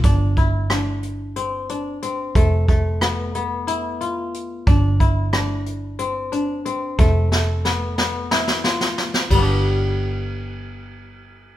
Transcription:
<<
  \new Staff \with { instrumentName = "Kora" } { \time 7/8 \key g \mixolydian \tempo 4 = 91 d'8 e'8 d'4 c'8 d'8 c'8 | a8 a8 b8 b8 e'8 f'4 | d'8 e'8 d'4 c'8 d'8 c'8 | a8 a8 b8 b8 e'8 f'4 |
<g b d' g'>2.~ <g b d' g'>8 | }
  \new Staff \with { instrumentName = "Fingered electric bass" } { \clef bass \time 7/8 \key g \mixolydian g,,2.~ g,,8 | f,,2.~ f,,8 | g,,2.~ g,,8 | f,,2.~ f,,8 |
g,,2.~ g,,8 | }
  \new DrumStaff \with { instrumentName = "Drums" } \drummode { \time 7/8 <hh bd>8 <hh bd>8 <hh ss>8 hh8 hh8 hh8 hh8 | <hh bd>8 <hh bd>8 <hh ss>8 hh8 hh8 hh8 hh8 | <hh bd>8 <hh bd>8 <hh ss>8 hh8 hh8 hh8 hh8 | <hh bd>8 sn8 sn8 sn8 sn16 sn16 sn16 sn16 sn16 sn16 |
<bd cymr>4 r4 r4. | }
>>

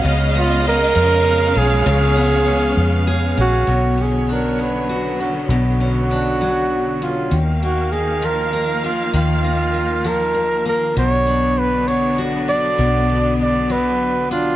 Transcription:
<<
  \new Staff \with { instrumentName = "Violin section" } { \time 6/8 \key b \lydian \tempo 4. = 66 dis''2~ dis''8 cis''8~ | cis''2~ cis''8 r8 | r2. | r2. |
r2. | r2. | r2. | r2. | }
  \new Staff \with { instrumentName = "Flugelhorn" } { \time 6/8 \key b \lydian r8 eis'8 ais'4. gis'8 | gis'2 r8 fis'8~ | fis'8 gis'8 ais'8 b'4 fis'8 | fis'2~ fis'8 eis'8 |
r8 fis'8 gis'8 ais'4 eis'8 | eis'4. ais'4 ais'8 | cis''4 b'8 cis''8 r8 d''8~ | d''4 d''8 b'4 eis'8 | }
  \new Staff \with { instrumentName = "Steel-string acoustic guitar" } { \time 6/8 \key b \lydian cis8 b8 cis'8 eis8 gis'8 cis'8 | cis8 b8 cis'4 gis'8 cis'8 | b,8 cis'8 d'8 fis8 fis'8 cis'8 | b,8 cis'8 d'8 fis4 cis'8 |
dis8 ais8 dis'8 eis8 ais'8 ais8 | dis8 ais8 dis'8 eis8 ais'8 ais8 | b,8 d'4 fis8 fis'8 d'8 | b,8 d'4 fis4 d'8 | }
  \new Staff \with { instrumentName = "String section" } { \time 6/8 \key b \lydian << { <cis gis eis''>2.~ | <cis gis eis''>2. | <d fis b>2.~ | <d fis b>2. |
<dis eis''>2.~ | <dis eis''>2. | <d fis d'>2.~ | <d fis d'>2. | } \\ { b2.~ | b2. | cis''2. | r2. |
ais2.~ | ais2. | b2.~ | b2. | } >> }
  \new Staff \with { instrumentName = "Fingered electric bass" } { \clef bass \time 6/8 \key b \lydian cis,4. eis,4 b,,8 | cis,4. eis,4 ais,,8 | b,,2. | b,,2. |
dis,2. | dis,2. | b,,2. | b,,2. | }
>>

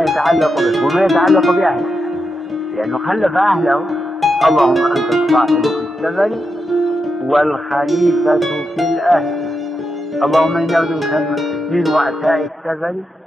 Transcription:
<<
  \new Staff \with { instrumentName = "Resonator guitar played with a steel bar" } { \time 12/8 \key f \dorian \tempo 4. = 58 aes''16 f''16 ees''16 des''16 aes'16 f'16 e'16 ees'16 f'2 r2 | aes''16 f''16 ees''16 des''16 aes'16 f'16 ees'16 ees'16 a'2 r2 | des''8 f''2~ f''16 des''8 bes'8 aes'8 bes'8. bes'4 | }
  \new Staff \with { instrumentName = "Steel-string acoustic guitar" } { \time 12/8 \key f \dorian << { r8 d'16 f'16 ees'4 ees'8 ees'4 ees'8 ees'4 f'8 ees'8 | r8 f'8 ees'4 f'8 ees'4 f'8 ees'4 d'16 f'16 ees'8 | r8 aes'8 d'4 aes'8 d'4 aes'8 d'4 aes'8 d'8 | } \\ { f,4 r8 f,4 r8 f,4 r8 f,4 r8 | f,4 r8 f,4 r8 f,4 r8 f,4 r8 | bes,4 r8 bes,4 r8 bes,4 r8 bes,4 r8 | } >> }
>>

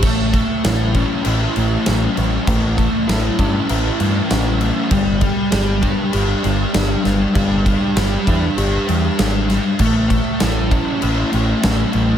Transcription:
<<
  \new Staff \with { instrumentName = "Distorted electric guitar" } { \time 4/4 \key a \mixolydian \tempo 4 = 98 a8 a8 e'8 cis'8 e'8 a8 cis'8 a8 | a8 a8 e'8 cis'8 e'8 a8 cis'8 a8 | g8 g8 g'8 d'8 g'8 g8 d'8 g8 | g8 g8 g'8 d'8 g'8 g8 d'8 g8 |
a8 a8 e'8 cis'8 e'8 a8 cis'8 a8 | }
  \new Staff \with { instrumentName = "Picked electric bass" } { \clef bass \time 4/4 \key a \mixolydian a,,4 a,,4 a,,8 a,,8 a,,8 a,,8 | a,,4 a,,8 g,8 a,,8 g,8 a,,4 | g,,4 g,,4 g,,8 g,,8 g,,8 g,,8 | g,,4 g,,8 e,8 g,,8 e,8 gis,,4 |
a,,4 a,,4 a,,8 a,,8 a,,8 a,,8 | }
  \new DrumStaff \with { instrumentName = "Drums" } \drummode { \time 4/4 <cymc bd>8 <cymc bd>8 <cymc sn>8 <cymc bd>8 cymc8 cymc8 <cymc sn>8 cymc8 | <cymc bd>8 <cymc bd>8 <cymc sn>8 <cymc bd>8 cymc8 cymc8 <cymc sn>8 cymc8 | <cymc bd>8 <cymc bd>8 <cymc sn>8 <cymc bd>8 cymc8 cymc8 <cymc sn>8 <cymc sn>8 | <cymc bd>8 <cymc bd>8 <cymc sn>8 <cymc bd>8 cymc8 cymc8 <cymc sn>8 <cymc sn>8 |
<cymc bd>8 <cymc bd>8 <cymc sn>8 <cymc bd>8 cymc8 cymc8 <cymc sn>8 cymc8 | }
>>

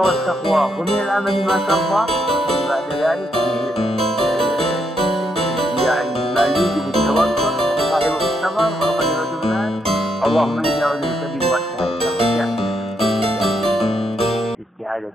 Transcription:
<<
  \new Staff \with { instrumentName = "Harpsichord" } { \time 3/4 \key c \major \tempo 4 = 74 <c' g'>4 <c' a'>8. <d' b'>16 <e' c''>8 <c' a'>16 <d' b'>16 | <d' a'>4 <f' d''>8. <e' c''>16 <f' d''>16 <d' b'>16 <c' a'>8 | <d' b'>8 <c' a'>16 <d' b'>16 <fis' c''>8. <fis' d''>16 <g' e''>8 <e' c''>16 <f' d''>16 | <e' c''>16 <f' d''>16 <g' e''>16 <a' f''>16 <g' e''>8. <f' d''>16 <e' c''>4 |
\key g \dorian <e'' c'''>4 <e'' bes''>4 <c'' a''>8. <bes' g''>16 | <a' f''>4 <g' e''>16 <a' f''>16 <g' e''>16 <f' d''>16 r8 <bes g'>8 | }
  \new Staff \with { instrumentName = "Harpsichord" } { \clef bass \time 3/4 \key c \major c8 g8 r8 g8 e8 e'8 | f8 d8 b,8 a,8 c8 e8 | fis8 e8 d8 b,8 g,8 d,8 | c8 d8 f8 e8 c8 a,8 |
\key g \dorian g,8 bes,8 d8 e8 f8 f,8 | bes,8 g,8 a,8 g,8 a,8 bes,8 | }
>>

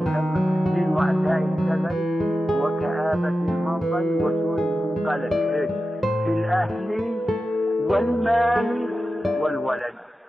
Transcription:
\new Staff \with { instrumentName = "Nylon-string guitar" } { \time 3/4 \key e \phrygian \tempo 4 = 95 << { r2. | r2. | r2 d''4 | c''4. b'8 a'4 |
b'4 a'4 d''4 | } \\ { dis8 fis8 fis'8 fis8 bis8 fis8 | e8 gis8 gis'8 gis8 f8 <a c'>8 | e8 gis8 gis'8 gis8 e'8 gis8 | a,4 <a e'>4 <a e'>4 |
e,4 <gis e'>4 <gis e'>4 | } >> }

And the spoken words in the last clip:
بك من وعثاء السفر وكآبة المنظر وسوء المنقلب إيش؟ في الأهل والمال والولد